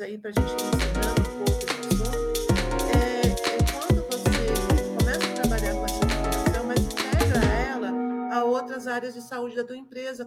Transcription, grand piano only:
0.37 0.67 B3 loud
0.37 0.67 D#4 medium
0.37 0.67 F#4 medium
0.37 0.67 A#4 loud
0.73 0.82 B3 loud
0.73 0.82 D#4 medium
0.73 0.82 F#4 medium
0.73 0.82 A#4 loud
0.95 1.13 B3 medium
0.95 1.13 D#4 medium
0.95 1.13 F#4 medium
0.95 1.13 A#4 medium
1.17 1.22 B3 medium
1.17 1.22 D#4 medium
1.17 1.22 F#4 medium
1.17 1.22 A#4 medium
2.49 2.68 C#4 medium
2.49 2.68 F4 medium
2.49 2.68 F#4 medium
2.49 2.68 A#4 loud
2.71 2.90 C#4 medium
2.71 2.90 F4 medium
2.71 2.90 F#4 medium
2.71 2.90 A#4 medium
2.93 3.03 C#4 medium
2.93 3.03 F4 medium
2.93 3.03 F#4 medium
2.93 3.03 A#4 medium
4.26 4.35 D4 loud
4.26 4.35 F#4 medium
4.26 4.35 G4 medium
4.26 4.35 B4 loud
4.48 4.66 D4 medium
4.48 4.66 F#4 medium
4.48 4.66 G4 medium
4.48 4.66 B4 medium
4.70 4.75 D4 medium
4.70 4.75 F#4 medium
4.70 4.75 G4 medium
4.70 4.75 B4 medium
6.02 6.21 C#4 medium
6.02 6.21 E4 medium
6.02 6.21 G#4 medium
6.02 6.21 A4 medium
6.24 6.43 C#4 medium
6.24 6.43 E4 medium
6.24 6.43 G#4 medium
6.24 6.43 A4 medium
6.46 6.56 C#4 medium
6.46 6.56 E4 medium
6.46 6.56 G#4 medium
6.46 6.56 A4 medium
7.42 7.60 B3 medium
7.42 7.60 D#4 medium
7.42 7.60 F#4 medium
7.42 7.60 A#4 medium

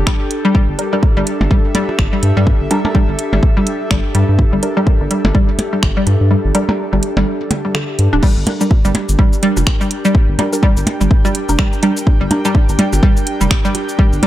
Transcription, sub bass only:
0.69 0.75 G1 loud
1.17 1.23 G1 medium
1.41 1.47 G1 loud
1.99 2.08 G1 medium
2.23 2.32 G2 medium
2.37 2.51 G2 medium
2.61 2.67 G1 loud
3.09 3.15 G1 loud
3.33 3.39 G1 loud
3.91 4.00 G1 medium
4.15 4.24 G2 medium
4.29 4.43 G2 medium
4.53 4.59 G1 loud
5.01 5.07 G1 medium
5.25 5.31 G1 loud
5.83 5.92 G1 medium
6.07 6.16 G2 medium
6.21 6.35 G2 medium
6.45 6.51 G1 loud
6.93 6.99 G1 medium
7.17 7.23 G1 loud
7.99 8.08 G2 medium
8.13 8.20 D1 loud
8.37 8.44 G1 loud
8.85 8.92 G1 loud
9.09 9.16 G1 loud
9.57 9.63 F1 medium
10.29 10.35 G1 loud
10.77 10.83 G1 loud
11.01 11.07 G1 loud
11.49 11.55 F1 medium
12.21 12.27 G1 loud
12.69 12.75 G1 loud
12.93 13.00 G1 loud
13.41 13.48 F1 medium
14.13 14.19 G1 loud

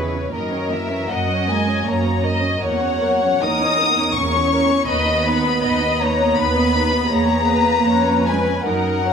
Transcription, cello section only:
0.00 0.34 C#3 soft
0.35 0.72 D#3 soft
0.72 1.11 E3 medium
1.12 1.50 F#3 medium
1.49 1.86 G#3 medium
1.86 2.23 A#3 medium
2.61 3.39 F#3 medium
3.42 4.17 D#4 medium
4.17 4.88 C#4 medium
4.89 6.02 B3 medium
6.03 6.39 A#3 medium
6.39 7.12 B3 medium
7.12 8.25 A#3 medium
8.27 8.66 G#3 medium
8.66 9.12 F#3 medium

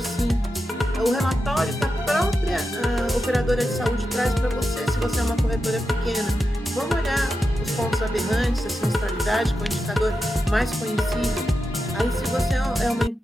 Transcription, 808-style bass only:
0.19 0.26 F1 loud
1.20 1.28 F2 medium
1.32 1.47 G#1 loud
1.46 1.53 D#1 medium
2.22 2.30 G#1 medium
3.10 3.19 D#1 medium
3.35 3.50 G#1 loud
3.49 3.57 D#1 medium
4.25 4.33 G#1 medium
4.62 4.72 G#1 loud
4.88 5.06 G#2 medium
5.13 5.31 C2 medium
5.39 5.54 A#1 loud
5.52 5.60 G#1 medium
6.29 6.37 A#1 medium
7.17 7.26 G#1 medium
7.42 7.57 A#1 loud
7.56 7.64 G#1 loud
8.32 8.40 A#1 medium
8.83 8.91 A#2 medium
9.20 9.29 F1 loud
9.45 9.61 F1 loud
9.59 9.67 D#1 loud
10.36 10.43 F1 loud
11.23 11.33 D#1 medium
11.49 11.64 F1 loud
11.63 11.71 D#1 medium
12.39 12.47 F1 medium
12.76 12.85 F1 loud
13.01 13.07 F2 loud

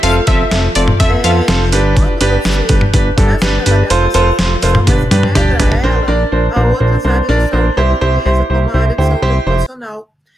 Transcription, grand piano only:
0.03 0.16 C4 loud
0.03 0.15 F4 loud
0.03 0.15 A4 loud
0.27 0.40 C4 loud
0.27 0.40 F4 loud
0.27 0.40 A4 loud
0.51 0.64 C4 medium
0.51 0.64 F4 medium
0.51 0.64 A4 medium
0.76 0.88 C4 medium
0.76 0.88 F4 medium
0.76 0.88 A4 medium
1.00 1.12 C4 medium
1.00 1.12 F4 medium
1.00 1.12 A4 loud
1.24 1.36 C4 medium
1.24 1.36 F4 medium
1.24 1.36 A4 medium
1.48 1.61 C4 loud
1.48 1.61 F4 loud
1.48 1.61 A4 loud
1.72 2.11 D4 medium
1.72 2.11 G4 medium
1.72 2.11 B4 loud
2.21 2.33 D4 loud
2.21 2.33 G4 loud
2.21 2.33 B4 loud
2.45 2.57 D4 medium
2.45 2.58 G4 medium
2.45 2.57 B4 loud
2.69 2.82 D4 medium
2.69 2.82 G4 medium
2.69 2.82 B4 loud
2.93 3.06 D4 medium
2.93 3.06 G4 medium
2.93 3.06 B4 medium
3.18 3.30 D4 medium
3.18 3.30 G4 medium
3.18 3.30 A4 loud
3.42 3.54 D4 loud
3.42 3.54 G4 loud
3.42 3.54 B4 loud
3.66 3.78 D4 medium
3.66 3.78 G4 medium
3.66 3.79 B4 loud
3.90 4.03 F4 loud
3.90 4.03 A4 medium
3.90 4.03 C5 loud
4.14 4.27 F4 loud
4.14 4.27 A4 loud
4.14 4.27 C5 loud
4.39 4.51 F4 medium
4.39 4.51 A4 medium
4.39 4.51 C5 loud
4.63 4.75 F4 medium
4.63 4.75 A4 medium
4.63 4.75 C5 medium
4.87 4.99 D4 medium
4.87 4.99 G4 medium
4.87 4.99 B4 medium
5.11 5.24 D4 medium
5.11 5.24 G4 medium
5.11 5.24 B4 medium
5.35 5.48 D4 loud
5.35 5.48 G4 loud
5.35 5.48 D5 loud
5.59 5.72 D4 medium
5.59 5.72 G4 medium
5.59 5.72 B4 loud
5.84 5.96 D4 loud
5.84 5.96 A#4 medium
5.84 5.96 C5 loud
6.08 6.20 D4 loud
6.08 6.20 A#4 medium
6.08 6.20 D5 loud
6.32 6.44 D4 medium
6.32 6.45 A#4 medium
6.32 6.45 C5 medium
6.56 6.69 D4 medium
6.56 6.69 A#4 medium
6.56 6.69 C5 medium
6.80 6.93 D4 medium
6.80 6.93 A#4 medium
6.80 6.93 C5 medium
7.04 7.17 D4 medium
7.04 7.17 A#4 medium
7.04 7.17 C5 medium
7.29 7.41 D4 loud
7.29 7.41 A#4 medium
7.29 7.41 D5 loud
7.53 7.65 D4 medium
7.53 7.65 A#4 medium
7.53 7.65 C5 medium
7.77 7.90 E4 medium
7.77 7.90 G4 medium
7.77 7.90 C5 loud
8.01 8.14 E4 loud
8.01 8.14 G4 medium
8.01 8.14 C5 loud
8.26 8.38 E4 medium
8.26 8.38 G4 medium
8.26 8.38 C5 medium
8.50 8.62 E4 medium
8.50 8.62 G4 medium
8.50 8.62 C5 medium
8.74 8.86 E4 medium
8.74 8.86 G4 medium
8.74 8.86 C5 medium
8.98 9.11 E4 medium
8.98 9.11 G4 medium
8.98 9.11 C5 medium
8.98 9.21 G5 medium
9.22 9.35 E4 loud
9.22 9.35 G4 medium
9.22 9.35 C5 loud
9.22 9.66 E5 medium
9.47 9.59 E4 medium
9.47 9.59 G4 medium
9.47 9.59 C5 medium

